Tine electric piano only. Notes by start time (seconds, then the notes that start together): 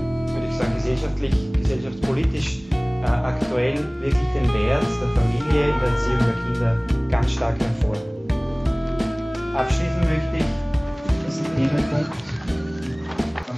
Already playing: G3 B3 D4 E4 F#4
1.27 G3 B3 C#4
1.33 E4 A4
2.68 F#3 C#4 D#4
2.73 A#4 F5
5.15 F#3 C#4 D#4 F4 A#4
5.48 A#3 C4 D4
5.53 F4 A#4
6.86 A#3 C4 D4
6.91 E4 G4
7.60 C5 E5
7.82 A#4 D5
7.95 A4 C5
8.17 G4 A#4
8.25 A3 B3
8.29 C4 E4 G4
11.04 G3 A#3 D4
11.10 E4 G4
12.44 F3 A#3 C#4
12.49 D#4 G4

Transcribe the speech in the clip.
würde ich sagen, gesellschaftlich, gesellschaftspolitisch äh, aktuell wirklich den Wert der Familie in der Erziehung der Kinder ganz stark hervor. Abschließen möchte ich diesen Themenpunkt, dann